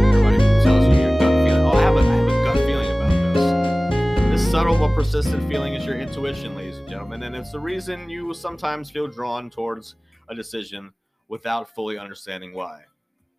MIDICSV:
0, 0, Header, 1, 5, 480
1, 0, Start_track
1, 0, Key_signature, -4, "major"
1, 0, Tempo, 541028
1, 1778, Time_signature, 4, 2, 24, 8
1, 11125, End_track
2, 0, Start_track
2, 0, Title_t, "Soprano saxophone"
2, 0, Program_c, 0, 64
2, 28, Note_on_c, 0, 72, 68
2, 108, Note_on_c, 0, 70, 66
2, 121, Note_off_c, 0, 72, 0
2, 199, Note_on_c, 0, 68, 75
2, 213, Note_off_c, 0, 70, 0
2, 271, Note_on_c, 0, 70, 77
2, 284, Note_off_c, 0, 68, 0
2, 347, Note_on_c, 0, 73, 78
2, 361, Note_off_c, 0, 70, 0
2, 581, Note_on_c, 0, 75, 96
2, 594, Note_off_c, 0, 73, 0
2, 1540, Note_on_c, 0, 70, 82
2, 1554, Note_off_c, 0, 75, 0
2, 2022, Note_on_c, 0, 72, 79
2, 2036, Note_off_c, 0, 70, 0
2, 2255, Note_on_c, 0, 73, 76
2, 2269, Note_off_c, 0, 72, 0
2, 2738, Note_off_c, 0, 73, 0
2, 2749, Note_on_c, 0, 73, 80
2, 2990, Note_on_c, 0, 77, 99
2, 3003, Note_off_c, 0, 73, 0
2, 3465, Note_off_c, 0, 77, 0
2, 3471, Note_on_c, 0, 68, 80
2, 3954, Note_on_c, 0, 70, 74
2, 3967, Note_off_c, 0, 68, 0
2, 4193, Note_on_c, 0, 72, 69
2, 4206, Note_off_c, 0, 70, 0
2, 4427, Note_off_c, 0, 72, 0
2, 4909, Note_on_c, 0, 75, 89
2, 5387, Note_on_c, 0, 73, 92
2, 5400, Note_off_c, 0, 75, 0
2, 6102, Note_on_c, 0, 77, 81
2, 6115, Note_off_c, 0, 73, 0
2, 6336, Note_off_c, 0, 77, 0
2, 6341, Note_on_c, 0, 77, 97
2, 7069, Note_on_c, 0, 80, 104
2, 7083, Note_off_c, 0, 77, 0
2, 7307, Note_on_c, 0, 68, 84
2, 7321, Note_off_c, 0, 80, 0
2, 7784, Note_off_c, 0, 68, 0
2, 8028, Note_on_c, 0, 72, 94
2, 8270, Note_on_c, 0, 68, 86
2, 8283, Note_off_c, 0, 72, 0
2, 8985, Note_off_c, 0, 68, 0
2, 11125, End_track
3, 0, Start_track
3, 0, Title_t, "Nylon-string guitar"
3, 0, Program_c, 1, 24
3, 0, Note_on_c, 1, 56, 51
3, 0, Note_on_c, 1, 60, 55
3, 0, Note_on_c, 1, 65, 62
3, 0, Note_on_c, 1, 70, 63
3, 539, Note_off_c, 1, 60, 0
3, 541, Note_off_c, 1, 65, 0
3, 541, Note_off_c, 1, 70, 0
3, 572, Note_on_c, 1, 60, 54
3, 582, Note_on_c, 1, 65, 52
3, 586, Note_on_c, 1, 70, 65
3, 790, Note_off_c, 1, 56, 0
3, 804, Note_on_c, 1, 51, 53
3, 1017, Note_off_c, 1, 60, 0
3, 1021, Note_off_c, 1, 65, 0
3, 1024, Note_off_c, 1, 70, 0
3, 1061, Note_on_c, 1, 60, 60
3, 1066, Note_on_c, 1, 65, 62
3, 1066, Note_on_c, 1, 70, 66
3, 1501, Note_off_c, 1, 60, 0
3, 1502, Note_off_c, 1, 65, 0
3, 1504, Note_off_c, 1, 70, 0
3, 1531, Note_on_c, 1, 61, 57
3, 1536, Note_on_c, 1, 68, 51
3, 1536, Note_on_c, 1, 72, 58
3, 1748, Note_off_c, 1, 51, 0
3, 1771, Note_on_c, 1, 58, 49
3, 2244, Note_off_c, 1, 61, 0
3, 2246, Note_off_c, 1, 68, 0
3, 2253, Note_on_c, 1, 61, 47
3, 2260, Note_on_c, 1, 68, 50
3, 2458, Note_off_c, 1, 72, 0
3, 2712, Note_off_c, 1, 58, 0
3, 2733, Note_on_c, 1, 53, 52
3, 2734, Note_off_c, 1, 61, 0
3, 2735, Note_off_c, 1, 68, 0
3, 2965, Note_on_c, 1, 61, 54
3, 2968, Note_on_c, 1, 68, 54
3, 2973, Note_on_c, 1, 72, 64
3, 3655, Note_off_c, 1, 61, 0
3, 3656, Note_off_c, 1, 68, 0
3, 3658, Note_off_c, 1, 72, 0
3, 3673, Note_off_c, 1, 53, 0
3, 3694, Note_on_c, 1, 53, 53
3, 3698, Note_on_c, 1, 44, 54
3, 3700, Note_on_c, 1, 58, 50
3, 3704, Note_on_c, 1, 60, 55
3, 4343, Note_off_c, 1, 53, 0
3, 4345, Note_off_c, 1, 58, 0
3, 4348, Note_off_c, 1, 60, 0
3, 4636, Note_off_c, 1, 44, 0
3, 4659, Note_on_c, 1, 51, 52
3, 4661, Note_on_c, 1, 53, 56
3, 4667, Note_on_c, 1, 58, 54
3, 4668, Note_on_c, 1, 60, 61
3, 5102, Note_off_c, 1, 53, 0
3, 5103, Note_off_c, 1, 58, 0
3, 5106, Note_off_c, 1, 60, 0
3, 5130, Note_on_c, 1, 53, 50
3, 5138, Note_on_c, 1, 58, 55
3, 5141, Note_on_c, 1, 60, 62
3, 5578, Note_off_c, 1, 53, 0
3, 5582, Note_off_c, 1, 58, 0
3, 5582, Note_off_c, 1, 60, 0
3, 5597, Note_off_c, 1, 51, 0
3, 5618, Note_on_c, 1, 49, 55
3, 5619, Note_on_c, 1, 53, 49
3, 5624, Note_on_c, 1, 56, 51
3, 5929, Note_off_c, 1, 53, 0
3, 5931, Note_off_c, 1, 56, 0
3, 6104, Note_on_c, 1, 53, 53
3, 6110, Note_on_c, 1, 56, 55
3, 6114, Note_on_c, 1, 60, 56
3, 6556, Note_off_c, 1, 49, 0
3, 6580, Note_off_c, 1, 53, 0
3, 6580, Note_on_c, 1, 44, 51
3, 6583, Note_off_c, 1, 56, 0
3, 6584, Note_off_c, 1, 60, 0
3, 6820, Note_on_c, 1, 56, 66
3, 6822, Note_on_c, 1, 53, 67
3, 6825, Note_on_c, 1, 60, 76
3, 7502, Note_off_c, 1, 56, 0
3, 7503, Note_off_c, 1, 53, 0
3, 7505, Note_off_c, 1, 60, 0
3, 7517, Note_off_c, 1, 44, 0
3, 7540, Note_on_c, 1, 44, 51
3, 7542, Note_on_c, 1, 53, 47
3, 7543, Note_on_c, 1, 58, 56
3, 7548, Note_on_c, 1, 60, 58
3, 8185, Note_off_c, 1, 53, 0
3, 8187, Note_off_c, 1, 58, 0
3, 8190, Note_off_c, 1, 60, 0
3, 8477, Note_off_c, 1, 44, 0
3, 8496, Note_on_c, 1, 51, 54
3, 8500, Note_on_c, 1, 53, 50
3, 8501, Note_on_c, 1, 58, 53
3, 8507, Note_on_c, 1, 60, 56
3, 9144, Note_off_c, 1, 53, 0
3, 9146, Note_off_c, 1, 58, 0
3, 9147, Note_off_c, 1, 60, 0
3, 9434, Note_off_c, 1, 51, 0
3, 11125, End_track
4, 0, Start_track
4, 0, Title_t, "Upright bass"
4, 0, Program_c, 2, 32
4, 0, Note_on_c, 2, 32, 86
4, 300, Note_off_c, 2, 32, 0
4, 329, Note_on_c, 2, 32, 83
4, 817, Note_off_c, 2, 32, 0
4, 817, Note_on_c, 2, 39, 88
4, 1502, Note_off_c, 2, 39, 0
4, 1539, Note_on_c, 2, 32, 71
4, 1762, Note_off_c, 2, 32, 0
4, 1779, Note_on_c, 2, 34, 83
4, 2225, Note_off_c, 2, 34, 0
4, 2253, Note_on_c, 2, 34, 78
4, 2741, Note_off_c, 2, 34, 0
4, 2741, Note_on_c, 2, 41, 96
4, 3425, Note_off_c, 2, 41, 0
4, 3452, Note_on_c, 2, 34, 72
4, 3679, Note_off_c, 2, 34, 0
4, 3694, Note_on_c, 2, 32, 85
4, 4144, Note_off_c, 2, 32, 0
4, 4177, Note_on_c, 2, 32, 80
4, 4658, Note_off_c, 2, 32, 0
4, 4658, Note_on_c, 2, 39, 86
4, 5344, Note_off_c, 2, 39, 0
4, 5376, Note_on_c, 2, 32, 76
4, 5602, Note_off_c, 2, 32, 0
4, 5617, Note_on_c, 2, 37, 82
4, 6066, Note_off_c, 2, 37, 0
4, 6097, Note_on_c, 2, 37, 77
4, 6578, Note_on_c, 2, 32, 95
4, 6591, Note_off_c, 2, 37, 0
4, 7264, Note_off_c, 2, 32, 0
4, 7297, Note_on_c, 2, 37, 76
4, 7522, Note_off_c, 2, 37, 0
4, 7537, Note_on_c, 2, 32, 81
4, 7985, Note_off_c, 2, 32, 0
4, 8017, Note_on_c, 2, 32, 83
4, 8498, Note_off_c, 2, 32, 0
4, 8498, Note_on_c, 2, 39, 94
4, 9184, Note_off_c, 2, 39, 0
4, 9218, Note_on_c, 2, 32, 78
4, 9442, Note_off_c, 2, 32, 0
4, 11125, End_track
5, 0, Start_track
5, 0, Title_t, "Drums"
5, 97, Note_on_c, 9, 38, 22
5, 186, Note_off_c, 9, 38, 0
5, 337, Note_on_c, 9, 38, 24
5, 425, Note_off_c, 9, 38, 0
5, 577, Note_on_c, 9, 36, 20
5, 578, Note_on_c, 9, 38, 21
5, 666, Note_off_c, 9, 36, 0
5, 667, Note_off_c, 9, 38, 0
5, 818, Note_on_c, 9, 36, 59
5, 818, Note_on_c, 9, 37, 54
5, 818, Note_on_c, 9, 38, 24
5, 907, Note_off_c, 9, 36, 0
5, 907, Note_off_c, 9, 37, 0
5, 907, Note_off_c, 9, 38, 0
5, 1064, Note_on_c, 9, 38, 23
5, 1152, Note_off_c, 9, 38, 0
5, 1303, Note_on_c, 9, 38, 23
5, 1392, Note_off_c, 9, 38, 0
5, 1540, Note_on_c, 9, 36, 23
5, 1544, Note_on_c, 9, 38, 22
5, 1628, Note_off_c, 9, 36, 0
5, 1633, Note_off_c, 9, 38, 0
5, 1779, Note_on_c, 9, 36, 59
5, 1780, Note_on_c, 9, 37, 59
5, 1780, Note_on_c, 9, 38, 24
5, 1868, Note_off_c, 9, 36, 0
5, 1869, Note_off_c, 9, 37, 0
5, 1869, Note_off_c, 9, 38, 0
5, 2023, Note_on_c, 9, 38, 23
5, 2112, Note_off_c, 9, 38, 0
5, 2262, Note_on_c, 9, 37, 56
5, 2262, Note_on_c, 9, 38, 22
5, 2351, Note_off_c, 9, 37, 0
5, 2351, Note_off_c, 9, 38, 0
5, 2498, Note_on_c, 9, 36, 22
5, 2500, Note_on_c, 9, 38, 21
5, 2587, Note_off_c, 9, 36, 0
5, 2589, Note_off_c, 9, 38, 0
5, 2739, Note_on_c, 9, 36, 58
5, 2740, Note_on_c, 9, 38, 23
5, 2827, Note_off_c, 9, 36, 0
5, 2829, Note_off_c, 9, 38, 0
5, 2977, Note_on_c, 9, 37, 60
5, 2977, Note_on_c, 9, 38, 23
5, 3066, Note_off_c, 9, 37, 0
5, 3066, Note_off_c, 9, 38, 0
5, 3215, Note_on_c, 9, 38, 23
5, 3304, Note_off_c, 9, 38, 0
5, 3455, Note_on_c, 9, 36, 24
5, 3457, Note_on_c, 9, 38, 24
5, 3544, Note_off_c, 9, 36, 0
5, 3546, Note_off_c, 9, 38, 0
5, 3695, Note_on_c, 9, 37, 59
5, 3695, Note_on_c, 9, 38, 25
5, 3696, Note_on_c, 9, 36, 62
5, 3784, Note_off_c, 9, 37, 0
5, 3784, Note_off_c, 9, 38, 0
5, 3785, Note_off_c, 9, 36, 0
5, 3936, Note_on_c, 9, 38, 22
5, 4024, Note_off_c, 9, 38, 0
5, 4180, Note_on_c, 9, 38, 24
5, 4269, Note_off_c, 9, 38, 0
5, 4417, Note_on_c, 9, 36, 22
5, 4421, Note_on_c, 9, 38, 23
5, 4506, Note_off_c, 9, 36, 0
5, 4509, Note_off_c, 9, 38, 0
5, 4658, Note_on_c, 9, 36, 56
5, 4661, Note_on_c, 9, 37, 55
5, 4661, Note_on_c, 9, 38, 24
5, 4746, Note_off_c, 9, 36, 0
5, 4750, Note_off_c, 9, 37, 0
5, 4750, Note_off_c, 9, 38, 0
5, 4901, Note_on_c, 9, 38, 24
5, 4990, Note_off_c, 9, 38, 0
5, 5135, Note_on_c, 9, 38, 21
5, 5223, Note_off_c, 9, 38, 0
5, 5375, Note_on_c, 9, 36, 22
5, 5377, Note_on_c, 9, 38, 23
5, 5464, Note_off_c, 9, 36, 0
5, 5466, Note_off_c, 9, 38, 0
5, 5612, Note_on_c, 9, 37, 59
5, 5612, Note_on_c, 9, 38, 24
5, 5614, Note_on_c, 9, 36, 61
5, 5701, Note_off_c, 9, 37, 0
5, 5701, Note_off_c, 9, 38, 0
5, 5703, Note_off_c, 9, 36, 0
5, 5854, Note_on_c, 9, 38, 21
5, 5942, Note_off_c, 9, 38, 0
5, 6095, Note_on_c, 9, 37, 54
5, 6095, Note_on_c, 9, 38, 21
5, 6184, Note_off_c, 9, 37, 0
5, 6184, Note_off_c, 9, 38, 0
5, 6334, Note_on_c, 9, 38, 21
5, 6335, Note_on_c, 9, 36, 21
5, 6423, Note_off_c, 9, 38, 0
5, 6424, Note_off_c, 9, 36, 0
5, 6574, Note_on_c, 9, 38, 23
5, 6577, Note_on_c, 9, 36, 60
5, 6663, Note_off_c, 9, 38, 0
5, 6665, Note_off_c, 9, 36, 0
5, 6818, Note_on_c, 9, 37, 56
5, 6818, Note_on_c, 9, 38, 23
5, 6906, Note_off_c, 9, 37, 0
5, 6906, Note_off_c, 9, 38, 0
5, 7057, Note_on_c, 9, 38, 22
5, 7146, Note_off_c, 9, 38, 0
5, 7297, Note_on_c, 9, 38, 23
5, 7298, Note_on_c, 9, 36, 23
5, 7385, Note_off_c, 9, 38, 0
5, 7387, Note_off_c, 9, 36, 0
5, 7536, Note_on_c, 9, 37, 61
5, 7536, Note_on_c, 9, 38, 23
5, 7538, Note_on_c, 9, 36, 60
5, 7625, Note_off_c, 9, 37, 0
5, 7625, Note_off_c, 9, 38, 0
5, 7627, Note_off_c, 9, 36, 0
5, 7776, Note_on_c, 9, 38, 23
5, 7865, Note_off_c, 9, 38, 0
5, 8015, Note_on_c, 9, 38, 22
5, 8104, Note_off_c, 9, 38, 0
5, 8259, Note_on_c, 9, 36, 20
5, 8260, Note_on_c, 9, 38, 22
5, 8347, Note_off_c, 9, 36, 0
5, 8348, Note_off_c, 9, 38, 0
5, 8497, Note_on_c, 9, 37, 57
5, 8497, Note_on_c, 9, 38, 21
5, 8499, Note_on_c, 9, 36, 56
5, 8586, Note_off_c, 9, 37, 0
5, 8586, Note_off_c, 9, 38, 0
5, 8587, Note_off_c, 9, 36, 0
5, 8740, Note_on_c, 9, 38, 24
5, 8829, Note_off_c, 9, 38, 0
5, 8980, Note_on_c, 9, 38, 22
5, 9068, Note_off_c, 9, 38, 0
5, 9219, Note_on_c, 9, 38, 22
5, 9220, Note_on_c, 9, 36, 22
5, 9308, Note_off_c, 9, 36, 0
5, 9308, Note_off_c, 9, 38, 0
5, 11125, End_track
0, 0, End_of_file